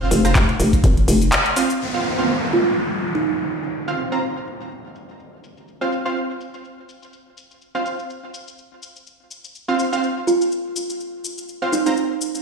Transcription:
0.01 0.17 C4 medium
0.01 0.17 F4 medium
0.01 0.17 C5 medium
0.01 0.17 F5 loud
0.11 0.34 F1 loud
0.11 open hi-hat loud
0.11 shaker medium
0.25 0.34 C4 medium
0.25 0.34 F4 medium
0.25 0.34 C5 medium
0.25 0.34 A#5 medium
0.25 cross-stick medium
0.25 closed hi-hat medium
0.25 shaker soft
0.35 0.58 F1 loud
0.35 kick loud
0.35 clap loud
0.35 closed hi-hat medium
0.35 shaker soft
0.49 closed hi-hat soft
0.60 0.82 F1 loud
0.60 open hi-hat loud
0.60 shaker medium
0.73 kick medium
0.73 closed hi-hat medium
0.73 shaker soft
0.84 1.06 G#1 medium
0.84 kick loud
0.84 closed hi-hat medium
0.84 shaker soft
0.97 closed hi-hat soft
1.08 1.31 F1 medium
1.08 open hi-hat loud
1.08 shaker medium
1.22 closed hi-hat soft
1.22 shaker soft
1.32 clap loud
1.32 closed hi-hat medium
1.32 shaker soft
1.46 closed hi-hat soft
1.56 1.68 C4 medium
1.56 1.68 F4 medium
1.56 1.68 C5 medium
1.56 1.68 F5 loud
1.56 open hi-hat loud
1.56 shaker medium
1.70 closed hi-hat soft
1.70 shaker soft
1.81 downlifter medium
1.94 2.10 C4 medium
1.94 2.10 F4 medium
1.94 2.10 C5 medium
1.94 2.10 F5 loud
2.18 2.28 C4 medium
2.18 2.28 F4 medium
2.18 2.28 C5 medium
2.18 2.28 F5 medium
2.53 3.02 F4 medium
3.02 shaker medium
3.15 3.63 D#4 medium
3.50 shaker medium
3.64 shaker soft
3.74 shaker soft
3.88 4.04 C4 medium
3.88 4.04 F4 medium
3.88 4.04 C5 medium
3.88 4.04 F5 medium
3.99 shaker medium
4.12 4.21 C4 medium
4.12 4.21 F4 medium
4.12 4.21 C5 medium
4.12 4.21 A#5 medium
4.23 shaker soft
4.47 shaker medium
4.61 shaker soft
4.71 shaker soft
4.95 shaker medium
5.09 shaker soft
5.20 shaker soft
5.44 shaker medium
5.57 shaker soft
5.68 shaker soft
5.81 5.97 C4 medium
5.81 5.97 F4 medium
5.81 5.97 C5 medium
5.81 5.97 F5 loud
5.92 shaker medium
6.05 6.15 C4 medium
6.05 6.15 F4 medium
6.05 6.15 C5 medium
6.05 6.15 F5 medium
6.05 shaker soft
6.16 shaker soft
6.41 shaker medium
6.54 shaker soft
6.65 shaker soft
6.89 shaker medium
7.02 shaker soft
7.13 shaker soft
7.37 shaker medium
7.51 shaker soft
7.61 shaker soft
7.75 7.91 C4 medium
7.75 7.91 F4 medium
7.75 7.91 C5 medium
7.75 7.91 F5 loud
7.86 shaker medium
7.99 shaker soft
8.10 shaker soft
8.34 shaker medium
8.48 shaker soft
8.58 shaker soft
8.82 shaker medium
8.96 shaker soft
9.07 shaker soft
9.31 shaker medium
9.44 shaker soft
9.55 shaker soft
9.68 9.84 C4 medium
9.68 9.84 F4 medium
9.68 9.84 C5 medium
9.68 9.84 F5 loud
9.79 shaker medium
9.93 10.02 C4 medium
9.93 10.02 F4 medium
9.93 10.02 C5 medium
9.93 10.02 F5 medium
9.93 shaker soft
10.03 shaker soft
10.27 10.76 F4 medium
10.27 shaker medium
10.41 shaker soft
10.52 shaker soft
10.76 shaker medium
10.90 shaker soft
11.00 shaker soft
11.24 shaker medium
11.38 shaker soft
11.49 shaker soft
11.62 11.78 C4 medium
11.62 11.78 F4 medium
11.62 11.78 C5 medium
11.62 11.78 F5 medium
11.73 11.81 D#4 medium
11.73 shaker medium
11.86 11.95 C4 medium
11.86 11.93 D#4 medium
11.86 11.95 F4 medium
11.86 11.95 C5 medium
11.86 11.95 A#5 medium
11.86 shaker soft
11.97 shaker soft
12.21 shaker medium
12.35 shaker soft

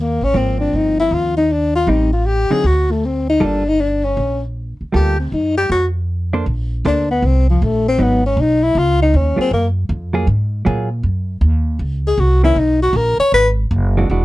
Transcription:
0.00 0.16 D#2 medium
0.00 0.25 A#3 medium
0.21 0.33 A1 medium
0.21 0.39 C#4 loud
0.34 0.69 G#1 medium
0.34 1.41 F3 soft
0.34 1.41 A#3 soft
0.34 1.42 C4 medium
0.34 0.59 C4 medium
0.60 0.78 D4 medium
0.73 1.08 G1 medium
0.73 0.99 D#4 medium
1.00 1.15 E4 medium
1.11 1.83 D#2 medium
1.11 1.37 F4 medium
1.37 1.53 D#4 medium
1.52 1.75 D4 medium
1.75 1.91 F4 loud
1.87 2.46 A1 medium
1.87 2.10 G3 medium
1.87 2.10 C4 medium
1.87 2.10 D#4 medium
1.87 2.12 D#4 medium
2.13 2.28 F4 medium
2.26 2.53 G4 medium
2.50 2.62 D3 medium
2.50 2.63 F#3 medium
2.50 2.63 C4 medium
2.50 2.63 D#4 medium
2.50 2.68 G#4 loud
2.50 muted upright bass stroke soft
2.64 3.36 D2 medium
2.64 2.93 F#4 medium
2.91 3.07 A3 medium
3.05 3.28 C4 medium
3.30 3.46 D#4 medium
3.40 4.13 G1 medium
3.40 3.62 G3 medium
3.40 3.63 A#3 medium
3.40 3.63 F4 medium
3.40 3.63 A4 medium
3.45 3.70 D4 medium
3.69 3.82 D#4 medium
3.80 4.06 D4 medium
4.05 4.42 C#4 medium
4.17 4.76 A#1 medium
4.81 muted upright bass stroke soft
4.92 5.29 D2 medium
4.92 5.15 G3 medium
4.92 5.16 A#3 soft
4.92 5.16 F4 medium
4.92 5.18 G4 medium
4.92 5.16 A4 medium
5.20 5.35 C4 soft
5.32 5.67 F#2 medium
5.32 5.57 D#4 medium
5.57 5.69 G4 medium
5.70 6.42 F2 medium
5.70 5.86 F#4 medium
6.33 6.45 A#3 medium
6.33 6.45 D4 medium
6.33 6.45 A4 medium
6.33 6.45 C5 medium
6.46 6.83 A#1 medium
6.85 7.21 D2 medium
6.85 7.07 A#3 medium
6.85 7.07 D4 medium
6.85 7.08 D4 medium
6.85 7.07 A4 medium
6.85 7.07 C5 medium
7.11 7.27 B3 medium
7.22 7.59 C2 medium
7.22 7.49 C4 medium
7.50 7.65 F3 medium
7.62 7.98 A#1 medium
7.62 7.87 A3 medium
7.89 8.04 C4 loud
7.99 8.36 G#1 medium
7.99 8.21 F#3 medium
7.99 8.21 B3 medium
7.99 8.25 B3 medium
7.99 8.21 D#4 medium
8.26 8.42 C#4 medium
8.37 8.74 B1 medium
8.41 8.65 D#4 medium
8.63 8.80 E4 medium
8.75 9.12 C#2 medium
8.75 9.01 F4 medium
9.02 9.18 D#4 medium
9.14 9.36 D#2 medium
9.14 9.40 C#4 medium
9.36 9.49 F#3 soft
9.36 9.50 A#3 medium
9.36 9.50 F4 medium
9.36 9.50 G#4 medium
9.36 muted upright bass stroke soft
9.41 9.52 C4 medium
9.51 9.88 F#2 medium
9.51 9.68 A#3 medium
9.89 10.26 F2 medium
10.13 10.26 F#3 medium
10.13 10.26 A#3 medium
10.13 10.26 F4 medium
10.13 10.26 G#4 medium
10.27 10.64 G#2 medium
10.65 11.03 A#2 loud
10.65 10.88 F#3 medium
10.65 10.88 A#3 medium
10.65 10.88 F4 medium
10.65 10.88 G#4 medium
11.03 11.41 F#2 medium
11.41 11.78 D#2 medium
11.79 12.17 C#2 medium
12.07 12.21 G#4 medium
12.18 12.55 C2 medium
12.18 12.44 F#4 medium
12.44 12.55 D#3 medium
12.44 12.55 A#3 medium
12.44 12.56 C#4 medium
12.44 12.60 E4 medium
12.56 12.92 B1 medium
12.56 12.82 D#4 medium
12.82 12.98 F#4 medium
12.93 13.17 A#1 medium
12.93 13.19 A#4 medium
13.18 13.32 C#5 loud
13.18 muted upright bass stroke soft
13.32 13.69 G#1 medium
13.32 13.48 B4 loud
13.71 14.08 F#1 medium
13.97 14.08 E3 medium
13.97 14.09 G#3 medium
13.97 14.09 D4 medium
13.97 14.09 F#4 medium
14.09 14.24 E1 medium
14.09 14.24 E3 medium
14.09 14.24 G#3 medium
14.09 14.24 D4 medium
14.09 14.24 F#4 medium

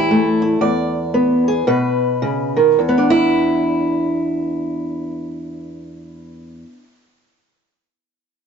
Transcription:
0.00 0.60 E2 medium
0.00 0.41 E4 loud
0.00 0.28 G4 medium
0.11 0.59 A3 medium
0.42 0.58 E4 soft
0.61 1.67 E2 medium
0.61 1.64 D5 medium
1.14 1.65 B3 medium
1.48 1.65 G#4 medium
1.67 2.75 B2 medium
1.67 2.76 B4 medium
2.22 2.57 C#3 medium
2.56 2.78 D#3 medium
2.79 6.64 E2 medium
2.89 6.74 B3 medium
2.98 6.83 D4 medium
3.10 6.92 E4 medium

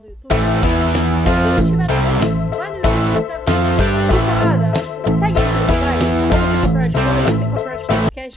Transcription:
0.30 0.61 A1 medium
0.30 0.62 A2 loud
0.30 0.62 E3 medium
0.30 0.62 A3 loud
0.30 0.56 A4 loud
0.30 0.56 C5 medium
0.30 0.56 E5 loud
0.30 kick loud
0.30 closed hi-hat medium
0.63 1.22 E2 medium
0.63 1.26 E3 medium
0.63 1.26 B3 medium
0.63 1.14 E4 medium
0.63 1.26 E4 medium
0.63 1.14 B4 medium
0.63 1.14 E5 loud
0.63 kick loud
0.63 closed hi-hat medium
0.94 snare loud
0.94 closed hi-hat loud
1.26 1.56 F2 loud
1.26 1.57 F3 medium
1.26 1.57 C4 loud
1.26 1.58 F4 loud
1.26 1.77 A4 medium
1.26 1.77 C5 medium
1.26 1.77 E5 medium
1.26 kick loud
1.26 closed hi-hat medium
1.44 snare soft
1.58 1.88 A1 medium
1.58 1.83 A2 medium
1.58 1.83 E3 medium
1.58 kick medium
1.58 closed hi-hat medium
1.88 2.19 C2 medium
1.88 2.20 C3 medium
1.88 2.20 G3 loud
1.88 2.21 C4 medium
1.88 2.14 A4 medium
1.88 2.15 C5 medium
1.88 2.15 E5 medium
1.88 closed hi-hat medium
2.19 2.50 A1 medium
2.19 2.47 A2 medium
2.19 2.47 E3 medium
2.19 2.46 A4 medium
2.19 2.47 C5 medium
2.19 2.47 E5 medium
2.19 snare loud
2.19 closed hi-hat loud
2.52 2.78 A4 medium
2.52 2.78 C5 medium
2.52 2.78 E5 medium
2.52 closed hi-hat medium
2.83 3.14 A1 loud
2.83 3.14 A2 medium
2.83 3.16 E3 medium
2.83 3.16 A3 loud
2.83 3.09 A4 loud
2.83 3.09 C5 medium
2.83 3.10 E5 loud
2.83 kick loud
2.83 closed hi-hat medium
3.15 3.41 A4 medium
3.15 3.41 C5 medium
3.15 3.41 E5 medium
3.15 muted picked electric bass stroke soft
3.15 muted overdriven electric guitar stroke medium
3.15 closed hi-hat medium
3.46 3.77 F2 medium
3.46 3.78 F3 medium
3.46 3.79 C4 medium
3.46 3.79 F4 medium
3.46 3.72 A4 medium
3.46 3.72 C5 medium
3.46 3.73 E5 medium
3.46 snare loud
3.46 closed hi-hat medium
3.77 4.09 G2 medium
3.77 4.10 G3 medium
3.77 4.10 D4 medium
3.77 4.11 G4 loud
3.77 4.04 A4 medium
3.77 4.04 C5 medium
3.77 4.04 E5 medium
3.77 kick loud
3.77 closed hi-hat medium
4.09 4.41 A1 medium
4.09 4.42 A2 loud
4.09 4.42 E3 loud
4.09 4.42 A3 loud
4.09 4.35 A4 loud
4.09 4.35 C5 medium
4.09 4.35 E5 loud
4.09 kick loud
4.09 closed hi-hat medium
4.41 4.72 A1 medium
4.41 4.69 A2 medium
4.41 4.69 E3 medium
4.41 4.67 A4 medium
4.41 4.67 C5 medium
4.41 4.67 E5 medium
4.41 closed hi-hat medium
4.73 4.99 A4 medium
4.73 4.99 C5 medium
4.73 4.99 E5 medium
4.73 snare loud
4.73 closed hi-hat medium
5.04 5.35 A1 medium
5.04 5.32 A2 medium
5.04 5.32 E3 medium
5.04 5.30 A4 medium
5.04 5.30 C5 medium
5.04 5.30 E5 medium
5.04 closed hi-hat medium
5.35 5.67 A1 loud
5.35 5.68 A2 medium
5.35 5.68 E3 loud
5.35 5.69 A3 loud
5.35 5.62 A4 loud
5.35 5.61 C5 loud
5.35 5.62 E5 loud
5.35 kick loud
5.35 closed hi-hat medium
5.68 6.28 E2 medium
5.68 6.31 E3 medium
5.68 6.32 B3 loud
5.68 6.19 E4 medium
5.68 6.32 E4 loud
5.68 6.19 B4 medium
5.68 6.19 E5 loud
5.68 kick loud
5.68 closed hi-hat medium
6.00 snare loud
6.00 closed hi-hat medium
6.29 6.61 F2 loud
6.29 6.63 F3 medium
6.29 6.63 C4 medium
6.29 6.81 A4 medium
6.29 6.82 C5 medium
6.29 6.82 E5 loud
6.29 kick loud
6.29 closed hi-hat medium
6.33 6.63 F4 loud
6.63 6.93 A1 medium
6.63 6.89 A2 medium
6.63 6.89 E3 medium
6.63 kick medium
6.63 closed hi-hat medium
6.94 7.24 C2 medium
6.94 7.27 C3 medium
6.94 7.27 G3 medium
6.94 7.27 C4 medium
6.94 7.20 A4 medium
6.94 7.20 C5 medium
6.94 7.20 E5 medium
6.94 closed hi-hat medium
7.23 7.56 A1 medium
7.23 7.51 A4 medium
7.23 7.51 C5 medium
7.23 7.51 E5 medium
7.23 closed hi-hat loud
7.28 7.53 A2 medium
7.28 7.53 E3 medium
7.28 snare loud
7.56 7.82 A4 medium
7.56 7.83 C5 medium
7.56 7.83 E5 medium
7.56 closed hi-hat medium
7.89 8.09 A1 medium
7.89 8.09 A2 medium
7.89 8.09 E3 medium
7.89 8.09 A3 loud
7.89 8.09 A4 loud
7.89 8.09 C5 loud
7.89 8.09 E5 loud
7.89 snare medium

